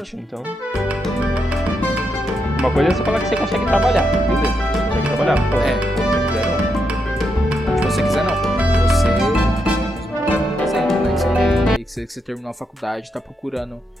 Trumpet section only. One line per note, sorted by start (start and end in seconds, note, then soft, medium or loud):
0.44 0.51 A4 medium
0.60 1.03 B4 medium
1.06 1.36 D5 medium
1.37 1.67 E5 medium
1.67 1.74 D5 medium
1.81 2.10 C5 medium
2.12 2.19 C5 medium
2.28 2.86 A4 medium
2.89 3.02 D5 medium
3.03 3.62 D5 medium
3.66 4.24 E5 loud
4.28 4.41 G5 medium
4.43 4.50 G5 medium
4.59 4.87 E5 medium
4.88 5.32 D5 loud
5.36 5.51 A4 medium
5.51 5.94 B4 medium
5.98 6.26 D5 loud
6.28 6.57 E5 loud
6.60 6.67 D5 medium
7.06 7.20 C5 medium
7.21 7.82 A4 medium
7.82 7.96 D5 medium
7.97 8.55 D5 medium
8.57 9.16 E5 loud
9.18 9.25 G5 medium
9.36 9.43 E5 medium
9.36 9.43 G5 medium
9.36 9.43 A5 medium
9.66 9.74 E5 medium
9.66 9.74 G5 medium
9.66 9.74 A5 medium
10.28 10.35 C5 medium
10.28 10.35 D5 medium
10.28 10.36 F#5 medium